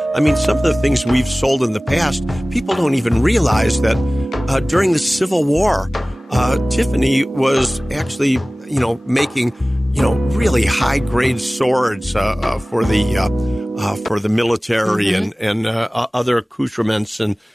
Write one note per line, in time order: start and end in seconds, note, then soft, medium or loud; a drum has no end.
0.00 0.29 A#4 medium
0.00 0.29 C#5 medium
0.00 0.24 D#5 medium
0.27 0.98 B1 loud
0.27 1.45 A#3 medium
0.27 1.45 C#4 soft
0.27 1.45 D#4 medium
0.27 1.05 D#5 medium
0.27 cajon bass loud
0.72 cajon slap soft
1.07 1.44 F#1 loud
1.07 finger snap medium
1.07 cajon slap loud
1.51 cajon slap soft
1.87 2.59 D#1 loud
1.87 3.48 F#3 medium
1.87 3.48 C#4 soft
1.87 3.48 F4 medium
1.87 cajon bass loud
2.29 cajon bass medium
2.69 finger snap medium
2.69 cajon slap loud
3.11 3.47 C2 medium
3.11 cajon bass medium
3.50 4.22 C#2 medium
3.50 6.30 G#3 medium
3.50 6.32 B3 medium
3.50 cajon bass loud
3.54 6.32 C#4 medium
3.54 6.34 F4 medium
3.59 6.35 B4 medium
3.94 cajon bass medium
4.32 4.69 G#1 loud
4.32 finger snap medium
4.32 cajon slap loud
4.76 cajon bass medium
5.16 cajon slap soft
5.54 6.11 F1 loud
5.54 cajon slap soft
5.94 finger snap medium
5.94 cajon slap loud
6.32 7.06 B1 loud
6.32 9.54 G#3 medium
6.32 9.55 B3 medium
6.32 cajon bass loud
6.37 9.56 D#4 medium
6.37 9.57 F#4 medium
6.41 9.58 B4 medium
6.76 cajon slap soft
7.20 cajon slap soft
7.56 7.93 D#1 loud
7.56 finger snap medium
7.56 cajon slap loud
8.00 cajon bass medium
8.35 cajon bass loud
8.77 cajon bass medium
9.18 finger snap medium
9.18 cajon slap loud
9.59 9.95 C2 loud
9.59 cajon slap soft
9.97 10.71 C#2 loud
9.97 12.78 G#3 medium
9.97 12.79 B3 medium
9.97 12.80 C#4 medium
9.97 cajon bass loud
10.03 12.81 F4 medium
10.03 10.11 A#4 medium
10.12 12.86 B4 medium
10.42 cajon bass medium
10.80 11.17 G#1 loud
10.80 finger snap medium
10.80 cajon slap loud
11.24 cajon bass medium
11.64 cajon slap soft
12.02 12.59 F1 medium
12.02 cajon slap soft
12.43 finger snap medium
12.43 cajon slap loud
12.81 13.55 B1 loud
12.81 14.09 G#3 medium
12.81 14.09 B3 medium
12.81 14.09 D#4 medium
12.81 cajon bass medium
12.88 14.09 F#4 medium
12.88 14.09 B4 medium
13.25 cajon slap soft
13.69 cajon slap soft
14.05 finger snap medium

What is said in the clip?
I mean, some of the things we've sold in the past, people don't even realize that uh, during the Civil War, uh, Tiffany was actually, you know, making, you know, really high grade swords uh, uh, for the uh, uh, for the military and and uh, other accoutrements and